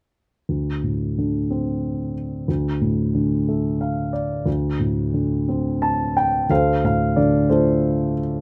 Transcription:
0.49 D2
0.83 A2
1.18 D3
1.50 C4
2.48 D2
2.81 A2
3.15 D3
3.49 A3
3.81 F5
4.13 D5
4.46 D2
4.79 A2
5.14 D3
5.48 C4
5.82 A5
6.17 G5
6.50 D2 A4 C5 F5
6.84 A2 F5
7.16 D3 D5
7.50 A3 F4 A4 C5

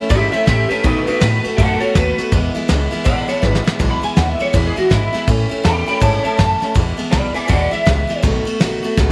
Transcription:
0.09 G#2 A2 E3 A3 C#4 E4 G4 E5, kick, ride
0.31 A3 C#4 E4 G4 E5, muted upright bass stroke, ride
0.46 A2 E3 A3 C#4 E4 G4 E5, kick, snare, ride
0.69 A3 C#4 E4 G4 B4, muted upright bass stroke, ride
0.84 B2 D#3 A3 B3 D#4 F#4 B4, kick, ride
1.07 A3 B3 D#4 F#4 B4, muted upright bass stroke, ride
1.21 A2 D#3 A3 B3 F#4 B4, snare, ride
1.44 A3 B3 F#4, muted upright bass stroke, ride
1.57 F#2 B2 D#3 A3 B3 F#4 A4 F#5, kick, ride
1.80 A3 B3 F#4 A4 C#5, muted upright bass stroke, ride
1.95 D#2 D#3 A3 B3 F#4 B4, kick, snare, ride
2.18 A3 B3 F#4, muted upright bass stroke, snare, ride
2.32 E2 B2 E3 G#3 B3 E4, kick, ride
2.55 E3 G#3 B3 E4, muted upright bass stroke, ride
2.68 C#2 E3 G#3 B3 E4, snare, ride
2.91 E3 G#3 B3 E4, muted upright bass stroke, ride
3.04 B1 E2 B2 E3 G#3 B3 E4 D5 F#5, kick, ride
3.28 E3 G#3 B3 E4 C#5, muted upright bass stroke, ride
3.42 G#1 E3 G#3 B3 E4 B4, kick, snare
3.55 snare
3.64 E3 G#3 B3 E4, snare
3.79 B1 E2 B2 E3 G#3 B3 E4, kick, ride
3.91 B5
4.02 E3 G#3 B3 E4 G#5, muted upright bass stroke, ride
4.16 D#2 E3 G#3 B3 E4 F#5, snare, ride
4.29 E5
4.39 E3 G#3 B3 E4 C#5, ride
4.53 E2 B2 E3 G#3 B3 E4 B4, kick, ride
4.67 G#4
4.76 E3 G#3 B3 E4 F#4, muted upright bass stroke, ride
4.90 G#2 E3 G#3 B3 E4, kick, snare, ride
5.13 E3 G#3 B3 E4, muted upright bass stroke, snare, ride
5.27 A2 E3 A3 C#4 E4, kick, ride
5.49 A3 C#4 E4, muted upright bass stroke, ride
5.63 E2 E3 A3 C#4 E4 G5 B5, snare, ride
5.86 A3 C#4 E4 G5 B5, muted upright bass stroke, ride
6.00 G#2 A2 E3 A3 C#4 E4 C#5 A5, kick, ride
6.23 A3 C#4 E4 C#5 A5, muted upright bass stroke, ride
6.37 F#2 E3 A3 C#4 E4 A5, kick, snare, ride
6.60 A3 C#4 E4, muted upright bass stroke, snare, ride
6.74 E2 B2 E3 G#3 B3 E4, kick, ride
6.97 E3 G#3 B3 E4, ride
7.11 B1 E3 G#3 B3 E4 D5 B5, snare, ride
7.34 E3 G#3 B3 E4 B4 G#5, muted upright bass stroke, ride
7.48 D#2 E2 B2 E3 G#3 B3 E4 D5 F#5, kick, ride
7.71 E3 G#3 B3 E4 E5, muted upright bass stroke, ride
7.85 C#2 E3 G#3 B3 E4, kick, snare, ride
8.07 E3 G#3 B3 E4, snare, ride
8.22 B1 B2 D#3 A3 B3 F#4, kick, ride
8.45 A3 B3 F#4, muted upright bass stroke, ride
8.60 A1 D#3 A3 B3 F#4, snare, ride
8.83 A3 B3 F#4, muted upright bass stroke, ride
8.97 C#2 B2 D#3 A3 B3 F#4, kick, snare

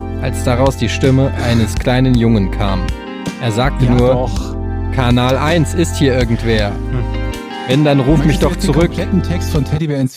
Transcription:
Already playing: F1 F3 A3 C4 E4 E5 G5 A5
0.00 G4
0.66 kick, closed hi-hat
1.04 snare, closed hi-hat
1.77 F1, kick, closed hi-hat
2.10 A#3 C4
2.14 G#1 G3 D#4 C5 G5 A#5, kick, closed hi-hat
2.22 G4
2.68 D#4 C5
2.89 D4 A#4, kick, closed hi-hat
3.06 C4 G#4
3.26 A#3 G4, snare, closed hi-hat
3.44 G3 D#4
3.64 G1
3.99 G1, kick, closed hi-hat
4.33 G3, kick, closed hi-hat
4.37 F3 A3 C4 E4 E5 G5 A5
4.44 G4
5.11 kick, closed hi-hat
5.48 snare, closed hi-hat
6.21 F1, kick, closed hi-hat
6.55 A#3 C4 A#5
6.59 G#1 G3 D#4 C5 G5, kick, closed hi-hat
6.66 G4
7.14 D#4 C5
7.32 D4 A#4, closed hi-hat
7.50 C4 G#4
7.70 A#3 G4, snare, closed hi-hat
7.88 G3 D#4
8.09 G1
8.43 G1, kick, closed hi-hat
8.78 A3 C4, kick, closed hi-hat
8.82 F1 F3 E4 E5 G5 A5
8.89 G4
9.55 kick, closed hi-hat

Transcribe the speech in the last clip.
als daraus die Stimme eines kleinen Jungen kam. Er sagte ja, nur, doch. Kanal 1 ist hier irgendwer. Wenn, dann ruf mich Möchtest du doch jetzt Den zurück kompletten Text von Teddybär ins